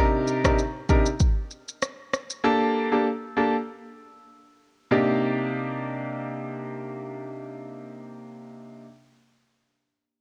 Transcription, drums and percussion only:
0.28 shaker medium
0.44 kick medium
0.44 cross-stick loud
0.44 shaker medium
0.59 shaker medium
0.89 kick medium
0.89 shaker medium
1.06 shaker medium
1.20 kick medium
1.20 shaker medium
1.51 shaker soft
1.68 shaker medium
1.82 cross-stick medium
1.82 shaker medium
2.13 cross-stick medium
2.13 shaker medium
2.30 shaker medium

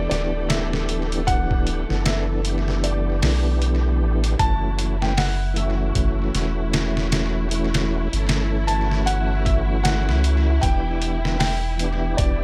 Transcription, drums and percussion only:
0.11 snare soft
0.11 closed hi-hat medium
0.50 snare loud
0.50 closed hi-hat medium
0.73 snare soft
0.89 closed hi-hat medium
1.12 closed hi-hat soft
1.28 kick loud
1.28 closed hi-hat medium
1.51 kick loud
1.67 closed hi-hat medium
1.90 snare soft
2.06 snare loud
2.06 closed hi-hat medium
2.45 closed hi-hat medium
2.68 snare soft
2.84 closed hi-hat medium
3.22 snare loud
3.22 open hi-hat medium
3.62 closed hi-hat medium
4.24 closed hi-hat medium
4.39 kick loud
4.39 closed hi-hat loud
4.79 closed hi-hat medium
5.02 snare medium
5.17 snare loud
5.17 open hi-hat medium
5.56 closed hi-hat medium
5.95 kick loud
5.95 closed hi-hat medium
6.35 snare soft
6.35 closed hi-hat medium
6.73 snare loud
6.73 closed hi-hat medium
6.97 snare soft
7.12 snare loud
7.12 closed hi-hat medium
7.51 closed hi-hat medium
7.74 snare loud
7.74 closed hi-hat medium
8.13 closed hi-hat medium
8.29 snare loud
8.29 closed hi-hat medium
8.68 closed hi-hat medium
8.91 snare soft
9.07 closed hi-hat medium
9.46 kick loud
9.46 closed hi-hat medium
9.85 snare loud
9.85 closed hi-hat medium
10.09 snare soft
10.24 closed hi-hat medium
10.63 kick loud
10.63 closed hi-hat medium
11.02 closed hi-hat medium
11.25 snare medium
11.40 snare loud
11.40 open hi-hat medium
11.79 closed hi-hat medium
12.18 kick loud
12.18 closed hi-hat medium

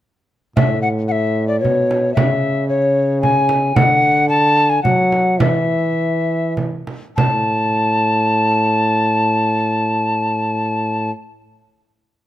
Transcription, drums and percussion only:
0.57 frame drum medium
1.65 frame drum soft
1.91 frame drum soft
2.17 frame drum medium
3.23 frame drum soft
3.49 frame drum soft
3.76 frame drum medium
4.85 frame drum medium
5.12 frame drum soft
5.40 frame drum medium
6.57 frame drum soft
6.87 frame drum soft
7.18 frame drum medium

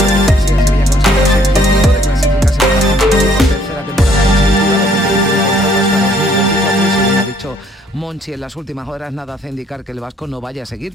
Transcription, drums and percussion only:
0.08 closed hi-hat medium
0.28 kick loud
0.28 closed hi-hat medium
0.48 closed hi-hat medium
0.67 closed hi-hat medium
0.86 closed hi-hat medium
0.92 closed hi-hat medium
1.06 clap loud
1.06 closed hi-hat medium
1.25 closed hi-hat medium
1.45 closed hi-hat medium
1.55 closed hi-hat medium
1.64 closed hi-hat medium
1.84 kick loud
1.84 closed hi-hat medium
2.03 closed hi-hat medium
2.23 closed hi-hat medium
2.42 kick medium
2.42 closed hi-hat medium
2.48 closed hi-hat medium
2.62 clap loud
2.62 closed hi-hat medium
2.81 closed hi-hat medium
3.01 clap medium
3.01 closed hi-hat medium
3.11 closed hi-hat medium
3.20 closed hi-hat medium
3.40 kick loud
3.40 snare medium
3.98 kick loud
3.98 crash medium

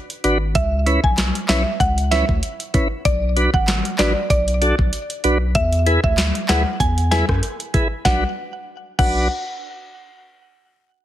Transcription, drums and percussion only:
0.10 closed hi-hat soft
0.24 closed hi-hat medium
0.55 kick medium
0.55 closed hi-hat medium
0.87 closed hi-hat medium
1.04 kick loud
1.18 snare loud
1.18 clap loud
1.18 closed hi-hat medium
1.35 closed hi-hat medium
1.49 snare loud
1.49 clap medium
1.49 closed hi-hat medium
1.80 kick medium
1.80 closed hi-hat medium
1.98 closed hi-hat medium
2.12 snare medium
2.12 closed hi-hat medium
2.29 kick medium
2.43 closed hi-hat medium
2.60 closed hi-hat soft
2.74 kick medium
2.74 closed hi-hat medium
3.05 kick loud
3.05 closed hi-hat medium
3.37 closed hi-hat medium
3.54 kick loud
3.68 snare loud
3.68 clap loud
3.68 closed hi-hat medium
3.85 closed hi-hat medium
3.99 snare loud
3.99 clap loud
3.99 closed hi-hat medium
4.30 kick medium
4.30 closed hi-hat medium
4.48 closed hi-hat medium
4.62 closed hi-hat medium
4.79 kick medium
4.93 closed hi-hat medium
5.10 closed hi-hat soft
5.24 closed hi-hat medium
5.55 kick loud
5.55 closed hi-hat medium
5.73 closed hi-hat medium
5.86 closed hi-hat medium
6.04 kick loud
6.18 snare loud
6.18 clap loud
6.18 closed hi-hat medium
6.35 closed hi-hat medium
6.49 snare loud
6.49 clap loud
6.49 closed hi-hat medium
6.80 kick loud
6.80 closed hi-hat medium
6.98 closed hi-hat medium
7.12 snare medium
7.12 closed hi-hat medium
7.29 kick medium
7.29 cross-stick loud
7.43 closed hi-hat medium
7.60 closed hi-hat soft
7.74 kick medium
7.74 closed hi-hat medium
8.05 kick loud
8.05 snare medium
8.99 kick loud
8.99 crash medium

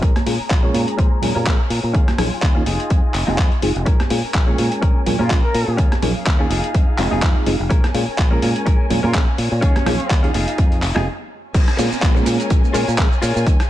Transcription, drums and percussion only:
0.03 kick loud
0.03 closed hi-hat medium
0.16 cross-stick medium
0.16 closed hi-hat medium
0.16 tambourine soft
0.16 high conga loud
0.27 open hi-hat loud
0.27 tambourine medium
0.51 kick loud
0.51 clap loud
0.51 closed hi-hat medium
0.74 open hi-hat loud
0.74 tambourine medium
0.74 high conga medium
0.88 closed hi-hat medium
0.88 tambourine soft
0.99 kick loud
0.99 closed hi-hat medium
1.22 open hi-hat loud
1.22 tambourine medium
1.22 low conga medium
1.36 tambourine soft
1.36 high conga medium
1.46 kick loud
1.46 clap loud
1.46 closed hi-hat medium
1.60 tambourine soft
1.70 open hi-hat loud
1.94 kick loud
1.94 closed hi-hat medium
2.08 cross-stick medium
2.08 closed hi-hat soft
2.08 tambourine soft
2.08 high conga medium
2.18 cross-stick medium
2.18 open hi-hat loud
2.18 tambourine medium
2.18 low conga medium
2.31 tambourine soft
2.42 kick loud
2.42 clap loud
2.42 closed hi-hat medium
2.66 open hi-hat loud
2.66 tambourine medium
2.66 high conga medium
2.80 closed hi-hat soft
2.80 tambourine soft
2.90 kick loud
2.90 closed hi-hat medium
3.14 clap medium
3.14 open hi-hat loud
3.28 tambourine soft
3.28 high conga loud
3.38 kick loud
3.38 clap loud
3.38 closed hi-hat medium
3.51 closed hi-hat soft
3.51 tambourine soft
3.62 open hi-hat loud
3.76 closed hi-hat soft
3.86 kick loud
3.86 closed hi-hat medium
4.00 cross-stick medium
4.00 closed hi-hat soft
4.00 tambourine soft
4.00 high conga medium
4.10 open hi-hat loud
4.10 tambourine medium
4.24 tambourine soft
4.34 kick loud
4.34 clap loud
4.34 closed hi-hat medium
4.58 open hi-hat loud
4.58 tambourine medium
4.58 high conga medium
4.72 closed hi-hat medium
4.82 kick loud
4.82 closed hi-hat medium
4.96 tambourine soft
5.06 open hi-hat loud
5.06 tambourine medium
5.06 low conga medium
5.19 tambourine soft
5.19 high conga medium
5.30 kick loud
5.30 clap loud
5.30 closed hi-hat medium
5.44 tambourine soft
5.54 open hi-hat loud
5.54 tambourine medium
5.78 kick loud
5.78 closed hi-hat medium
5.91 cross-stick medium
5.91 closed hi-hat medium
5.91 tambourine soft
5.91 high conga medium
6.02 open hi-hat loud
6.02 tambourine medium
6.02 low conga medium
6.26 kick loud
6.26 clap loud
6.26 closed hi-hat medium
6.50 open hi-hat loud
6.50 tambourine medium
6.50 high conga medium
6.64 closed hi-hat medium
6.64 tambourine soft
6.74 kick loud
6.74 closed hi-hat medium
6.89 tambourine soft
6.98 clap medium
6.98 open hi-hat loud
7.12 tambourine soft
7.12 high conga medium
7.22 kick loud
7.22 clap loud
7.22 closed hi-hat medium
7.35 tambourine soft
7.46 open hi-hat loud
7.46 tambourine medium
7.60 tambourine soft
7.70 kick loud
7.70 closed hi-hat medium
7.84 cross-stick medium
7.84 closed hi-hat medium
7.84 tambourine soft
7.84 high conga medium
7.94 open hi-hat loud
7.94 tambourine loud
8.08 tambourine soft
8.18 kick loud
8.18 clap loud
8.18 closed hi-hat medium
8.32 tambourine soft
8.42 open hi-hat loud
8.42 tambourine loud
8.42 high conga medium
8.55 closed hi-hat medium
8.55 tambourine soft
8.66 kick loud
8.66 closed hi-hat medium
8.66 tambourine medium
8.80 tambourine soft
8.90 open hi-hat loud
8.90 tambourine medium
8.90 low conga medium
9.04 tambourine soft
9.04 high conga loud
9.14 kick loud
9.14 clap loud
9.14 closed hi-hat medium
9.28 tambourine soft
9.38 open hi-hat loud
9.38 tambourine medium
9.52 tambourine soft
9.62 kick loud
9.62 closed hi-hat medium
9.76 cross-stick medium
9.76 closed hi-hat medium
9.76 tambourine soft
9.76 high conga medium
9.86 cross-stick medium
9.86 open hi-hat loud
9.86 tambourine medium
9.86 low conga medium
10.00 closed hi-hat soft
10.00 tambourine soft
10.10 kick loud
10.10 clap loud
10.10 closed hi-hat medium
10.24 closed hi-hat soft
10.24 tambourine soft
10.34 open hi-hat loud
10.34 tambourine medium
10.34 high conga medium
10.47 closed hi-hat medium
10.47 tambourine soft
10.58 kick loud
10.58 closed hi-hat medium
10.58 tambourine medium
10.72 closed hi-hat soft
10.72 tambourine soft
10.82 clap medium
10.82 open hi-hat loud
10.82 tambourine medium
10.96 cross-stick medium
10.96 tambourine soft
10.96 high conga medium
11.54 kick loud
11.54 closed hi-hat medium
11.54 crash loud
11.54 shaker soft
11.68 cross-stick medium
11.68 closed hi-hat medium
11.68 shaker soft
11.79 open hi-hat loud
11.79 shaker medium
11.92 shaker soft
12.02 kick loud
12.02 clap loud
12.02 closed hi-hat medium
12.02 shaker soft
12.16 shaker soft
12.26 open hi-hat loud
12.26 shaker medium
12.40 closed hi-hat medium
12.40 shaker soft
12.50 kick loud
12.50 closed hi-hat medium
12.50 shaker soft
12.64 shaker soft
12.74 open hi-hat loud
12.74 shaker medium
12.88 shaker soft
12.98 kick loud
12.98 clap loud
12.98 closed hi-hat medium
12.98 shaker soft
13.12 shaker soft
13.22 open hi-hat loud
13.22 shaker medium
13.36 shaker soft
13.47 kick loud
13.47 closed hi-hat medium
13.47 shaker soft
13.60 cross-stick medium
13.60 closed hi-hat medium
13.60 shaker soft

